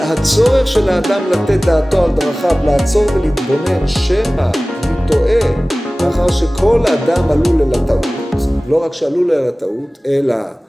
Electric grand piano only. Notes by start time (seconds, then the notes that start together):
0.02 C#4 D#4 A#4
0.17 C#4 D#4 A#4
0.46 C#4 D#4 A#4
0.75 C#4 D#4 G#4
1.19 C#4 D#4 G#4
1.33 C#4 D#4 F#4
1.62 C#4 F#4 A#4
1.92 C#4 F#4 D#5
2.35 C#4 F#4 C#5
2.50 C#4 F#4 C#5
2.79 C#4 F#4 C#5
3.08 C#4 F#4 A#4
3.52 C#4 F#4 A#4
3.66 C#4 F#4 G#4
3.96 C#4 F4 G#4
4.25 C#4 F4 C#5
4.68 C#4 F4 A#4
4.83 C#4 F4 A#4
5.12 C#4 F4 A#4
5.41 C#4 F4 G#4
5.85 C#4 F4 G#4
5.99 C#4 F4 G#4
6.29 C#4 F4 G#4
6.58 C#4 F4 C#5
7.01 C#4 F4 A#4
7.16 C#4 F4 A#4
7.45 C#4 F4 A#4
7.74 C#4 F4 G#4
7.89 C#4 F4 C#5
8.03 C#4 F4 G#4
8.18 C#4 F4 A#4
8.32 C#4 F4 G#4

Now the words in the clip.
הצורך של האדם לתת דעתו על דרכיו, לעצור ולהתבונן, שמא אני טועה, מאחר שכל אדם עלול אל הטעות, לא רק שעלול אל הטעות, אלא